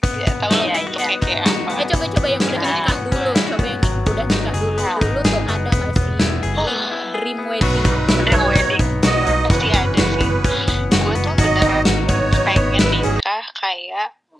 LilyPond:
<<
  \new Staff \with { instrumentName = "Accordion" } { \time 4/4 \key b \major \tempo 4 = 127 r1 | r1 | r1 | r1 |
b'4. cis''4 r8 dis''4 | b'4 b'4. r4. | dis''4 r8 cis''4. b'8 gis'8 | }
  \new Staff \with { instrumentName = "Clean electric guitar" } { \time 4/4 \key b \major b8 b8 dis'8 e'16 fis'16 b8 dis'8 fis'8 b8 | e8 b8 cis'8 fis'8 b8 cis'8 e'16 fis'16 b8 | fis8 b8 dis'8 gis'8 b8 dis'8 gis'8 b8 | b8 b8 e'8 gis'8 b8 e'8 gis'8 b8 |
<fis fis'>8 dis'8 e'16 fis'16 b8 dis'8 b8 fis'8 dis'8 | <e fis'>8 cis'8 fis'8 b8 cis'8 b8 fis'8 b16 cis'16 | <fis fis'>8 dis'8 fis'8 b8 dis'8 b8 e'16 fis'16 cis'16 dis'16 | }
  \new Staff \with { instrumentName = "Steel-string acoustic guitar" } { \time 4/4 \key b \major r1 | r1 | r1 | r1 |
<b, fis b dis'>8 <fis b dis'>8 <b, fis b dis'>8 <fis b dis'>8 <b, fis b dis'>8 <fis b dis'>8 <b, fis b dis'>8 <fis b dis'>8 | <fis, cis e b e'>8 <e b e'>8 <fis, cis e b e'>8 <e b e'>8 <cis e b e'>8 <e b e'>8 <fis, cis e b e'>8 <e b e'>8 | <gis, dis fis b dis'>8 <fis b dis'>8 <gis, dis fis b dis'>8 <fis b dis'>8 <dis fis b dis'>8 <fis b dis'>8 <gis, dis fis b dis'>8 <fis b dis'>8 | }
  \new Staff \with { instrumentName = "Picked electric bass" } { \clef bass \time 4/4 \key b \major r1 | r1 | gis,,8 gis,,8 gis,,8 fis,,8. r16 gis,,8 gis,,8 fis,,8 | e,,8 e,,8 e,,8 fis,,8 r2 |
b,,8 b,,8 b,,8 b,,8. r16 b,,8 b,,8 b,,8 | fis,,8 fis,,8 fis,,8 fis,,8. r16 fis,,8 fis,,8 fis,,8 | gis,,8 gis,,8 gis,,8 gis,,8. r16 gis,,8 gis,,8 gis,,8 | }
  \new DrumStaff \with { instrumentName = "Drums" } \drummode { \time 4/4 <hh bd>8 <hh bd>8 <hh sn>8 hh8 hh8 <hh bd>8 <hh sn>8 hh8 | <hh bd>8 <hh bd>8 <hh sn>8 hh8 <hh bd>8 <hh bd>8 <hh sn>8 <hh bd>8 | <hh bd>8 <hh bd>8 <hh sn>8 hh8 hh8 <hh bd>8 <hh sn>8 hh8 | <hh bd>8 <hh bd>8 <hh sn>8 hh8 r4 r4 |
<cymc bd>8 <hh bd>8 <hh sn>8 <hh bd>8 <hh bd>8 <hh bd>8 <hh sn>8 hh8 | <hh bd>8 <hh bd>8 <hh sn>8 <hh bd>8 <hh bd>8 <hh bd>8 <hh sn>8 hh8 | <hh bd>8 <hh bd>8 <hh sn>8 <hh bd>8 <hh bd>8 <hh bd>8 <hh sn>8 hh8 | }
>>